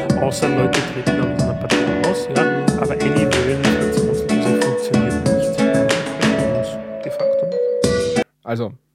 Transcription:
0.10 B1 F#3 B3 D4 D5, kick, closed hi-hat
0.42 B3 D4 F#4, closed hi-hat
0.58 A1 F#3 B3 D4 D5
0.74 finger snap, snare, closed hi-hat
1.06 B1 F#3 B3 D4 F#4 E5, closed hi-hat
1.23 D5, kick
1.39 B1 E5, kick, closed hi-hat
1.71 F#3 B3 D4 F#4, finger snap, snare, closed hi-hat
1.87 B3 D4 F#4 D5, kick
2.04 B4, cross-stick, closed hi-hat
2.35 F#3 B3 D4 F#4, closed hi-hat
2.68 D2 F#3 A3 D4 A4, kick, closed hi-hat, shaker
2.84 shaker
3.00 A3 D4 F#4, closed hi-hat
3.16 E2 F#3 A3 D4 C#5, kick, shaker
3.33 finger snap, snare, closed hi-hat, shaker
3.49 shaker
3.64 D2 F#3 A3 D4 F#4 B4, finger snap, snare, closed hi-hat
3.81 A4, shaker
3.97 D2 A4, kick, closed hi-hat, shaker
4.14 shaker
4.29 F#3 A3 D4 F#4, closed hi-hat, shaker
4.45 A3 D4 F#4 B4, shaker
4.61 B4, cross-stick, closed hi-hat, shaker
4.78 shaker
4.93 E2 F#3 A3 D4 F#4, kick, closed hi-hat
5.10 shaker
5.26 A1 E3 A3 C#4 C#5, kick, closed hi-hat, shaker
5.42 shaker
5.58 E3 A3 C#4, closed hi-hat, shaker
5.74 G1 E3 A3 C#4 C#5, shaker
5.90 finger snap, snare, closed hi-hat, shaker
6.06 high timbale, shaker
6.22 A1 E3 A3 C#4 D5, finger snap, snare, closed hi-hat, shaker
6.39 C#5, kick, shaker
6.55 E5
7.03 D5
7.20 C#5
7.52 B4
7.84 E1 G3 B3 E4 B4, kick, closed hi-hat, crash, shaker
8.00 shaker
8.16 B3 E4 G4, closed hi-hat

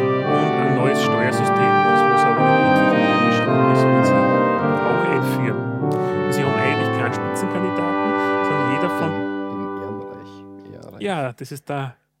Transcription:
Already playing: G3 G4 D5
0.00 C3
0.24 D3 A3 F#4
0.52 C3
0.77 D3 A3 D5
1.04 A2 D4
1.30 A#2 G3 G4 G5
1.57 D3
1.84 A#3 G4
2.10 A#3
2.37 D#3 C4 D#4 G5
2.64 G2
2.92 A#3 D#5
3.19 A#2 A#3
3.46 C3 A3 F4 C5
3.74 A3
4.02 G2 C4 D#4
4.31 A#3
4.59 D3 A#3 G4 A#4
4.90 F3
5.20 C3 G3
5.51 A#2
5.80 D3 F#3 F#4 A4
6.12 G2
6.44 A2 A3 F#4
6.77 C4
7.10 G2 D4 G4 B4

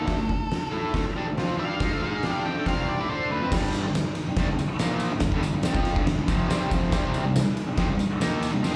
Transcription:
Already playing: A4
0.06 D3 A3, kick, snare, open hi-hat
0.17 D3 A3
0.29 muted distorted electric guitar stroke, kick
0.51 snare, open hi-hat
0.71 A3 E4 A4
0.92 D3 A3, kick, snare, open hi-hat
1.06 muted distorted electric guitar stroke
1.16 G3 D4
1.26 D3 A3
1.37 F3 C4 F4, snare, open hi-hat
1.58 G3 D4 G4 F5
1.80 G#3 D#4, kick, snare, open hi-hat
1.92 D3 A3
2.02 G#3 D#4 G#4
2.23 G3 D4 G4, snare, open hi-hat
2.45 F3 C4 G5
2.57 D3 A3
2.66 C3 G3 C4 F5, kick, snare, open hi-hat
2.89 D5
3.00 A3 E4
3.09 D4 A4 C5 D5
3.30 D3 A3 B4
3.41 F3 C4
3.52 G2 D3 G3, kick, snare, crash, tambourine
3.73 ride, tambourine
3.86 G2 D3
3.95 snare, ride, tambourine
4.15 ride, tambourine
4.28 muted distorted electric guitar stroke
4.36 C3 G3, kick, snare, ride, tambourine
4.48 G2 D3
4.59 muted distorted electric guitar stroke, ride, tambourine
4.79 A#2 F3 A#3, snare, ride, tambourine
5.00 ride, tambourine
5.13 G2 D3
5.20 kick, snare, ride, tambourine
5.32 G2 D3, kick
5.43 G2 D3, ride, tambourine
5.53 G2 D3
5.63 C3 G3, snare, ride, tambourine
5.74 F3 C4 F4, kick
5.85 ride, tambourine
5.96 G2 D3, kick
6.07 G2 D3, snare, ride, tambourine
6.18 G2 D3
6.27 F2 C3 F3, kick, ride, tambourine
6.48 C3 G3 C4, snare, ride, tambourine
6.71 F2 C3 F3, kick, ride, tambourine
6.92 C3 G3 C4, kick, snare, ride, tambourine
7.14 ride, tambourine
7.24 C3 G3
7.36 snare, ride, tambourine
7.57 ride, tambourine
7.68 muted distorted electric guitar stroke
7.77 F3 C4, kick, snare, ride, tambourine
7.90 C3 G3
7.99 muted distorted electric guitar stroke, ride, tambourine
8.21 D#3 A#3 D#4, snare, ride, tambourine
8.43 ride, tambourine
8.52 C3 G3
8.63 F3 C4, snare, tambourine

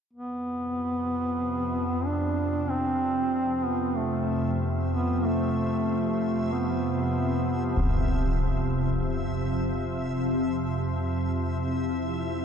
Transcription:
0.12 F2 C3 B3 E5
2.06 D4
2.70 C4
3.65 B3
3.96 A3
4.92 B3
5.25 A3
6.52 B3
7.77 concert bass drum
11.29 E4

